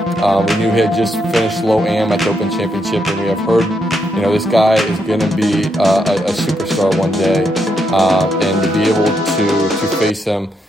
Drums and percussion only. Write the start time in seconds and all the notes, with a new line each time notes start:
0.17 clap
0.49 clap
1.35 clap
2.10 clap
2.21 clap
3.06 clap
3.60 clap
3.92 clap
4.78 clap
5.21 cross-stick, snare, closed hi-hat
5.31 closed hi-hat
5.42 cross-stick, open hi-hat
5.53 snare, closed hi-hat
5.63 closed hi-hat
5.74 cross-stick, closed hi-hat
5.85 snare, open hi-hat
5.96 cross-stick, closed hi-hat
6.06 snare, closed hi-hat
6.17 cross-stick, closed hi-hat
6.28 open hi-hat
6.38 snare, closed hi-hat
6.49 cross-stick, closed hi-hat
6.60 closed hi-hat
6.71 cross-stick, snare, open hi-hat
6.81 closed hi-hat
6.92 cross-stick, snare, closed hi-hat
7.03 closed hi-hat
7.13 open hi-hat
7.24 cross-stick, snare, closed hi-hat
7.35 closed hi-hat
7.46 cross-stick, closed hi-hat
7.56 snare, open hi-hat
7.67 cross-stick, closed hi-hat
7.78 snare, closed hi-hat
7.88 closed hi-hat
7.99 cross-stick, open hi-hat
8.10 snare, closed hi-hat
8.21 cross-stick, closed hi-hat
8.31 closed hi-hat
8.42 cross-stick, snare, open hi-hat
8.53 open hi-hat
8.63 snare, closed hi-hat
8.74 closed hi-hat
8.85 snare, open hi-hat
8.96 closed hi-hat
9.06 snare, closed hi-hat
9.17 closed hi-hat
9.28 snare, open hi-hat
9.38 closed hi-hat
9.49 snare, closed hi-hat
9.60 closed hi-hat
9.71 snare, open hi-hat
9.81 closed hi-hat
9.92 snare, closed hi-hat
10.03 closed hi-hat